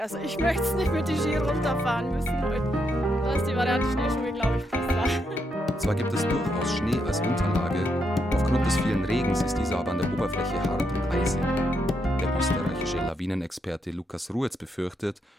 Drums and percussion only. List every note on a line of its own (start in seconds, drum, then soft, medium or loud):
0.39 claves medium
0.86 claves medium
1.33 claves medium
1.79 claves medium
2.26 claves medium
2.89 claves medium
3.35 claves medium
3.81 claves medium
4.43 claves medium
4.75 claves medium
4.90 claves medium
5.05 claves loud
5.37 high bongo medium
5.37 high conga soft
5.37 claves medium
5.53 high conga soft
5.68 high bongo medium
5.68 high conga medium
5.83 high conga loud
5.83 claves medium
6.00 high bongo medium
6.00 high conga soft
6.15 high conga soft
6.30 high bongo medium
6.30 low bongo medium
6.30 high conga medium
6.30 claves medium
6.46 high conga medium
6.62 high bongo medium
6.62 high conga soft
6.76 high bongo soft
6.76 high conga soft
6.76 claves medium
6.93 high bongo medium
6.93 high conga medium
7.08 high bongo soft
7.08 high conga soft
7.24 high bongo medium
7.24 high conga soft
7.24 claves medium
7.39 high conga soft
7.55 high bongo medium
7.55 low bongo medium
7.55 high conga medium
7.71 high bongo soft
7.71 high conga medium
7.85 high bongo medium
7.85 high conga soft
7.85 claves medium
8.01 high conga soft
8.17 high bongo medium
8.17 high conga medium
8.32 high conga medium
8.32 claves medium
8.48 high bongo medium
8.48 high conga soft
8.63 high conga soft
8.78 high bongo medium
8.78 low bongo medium
8.78 high conga medium
8.78 claves medium
8.94 high conga medium
9.09 high bongo medium
9.09 high conga soft
9.24 high bongo soft
9.24 high conga soft
9.24 claves medium
9.40 high bongo medium
9.40 high conga loud
9.56 high bongo soft
9.56 high conga soft
9.71 high bongo medium
9.71 high conga soft
9.71 claves medium
9.87 high conga soft
10.02 high bongo medium
10.02 low bongo medium
10.02 high conga medium
10.18 high bongo soft
10.18 high conga medium
10.33 high bongo medium
10.33 high conga soft
10.33 claves medium
10.49 high conga soft
10.64 high bongo medium
10.64 high conga loud
10.80 high conga medium
10.80 claves medium
10.95 high bongo medium
10.95 high conga soft
11.12 high conga soft
11.26 high bongo medium
11.26 low bongo medium
11.26 high conga medium
11.26 claves medium
11.43 high conga medium
11.57 high bongo medium
11.57 high conga soft
11.73 high bongo soft
11.73 high conga soft
11.73 claves medium
11.89 high bongo medium
11.89 high conga medium
12.04 high bongo soft
12.04 high conga soft
12.19 high bongo medium
12.19 high conga soft
12.19 claves medium
12.35 high conga soft
12.50 high bongo medium
12.50 low bongo medium
12.50 high conga medium
12.66 high bongo soft
12.66 high conga medium
12.81 high bongo medium
12.81 high conga soft
12.81 claves medium
12.97 high conga soft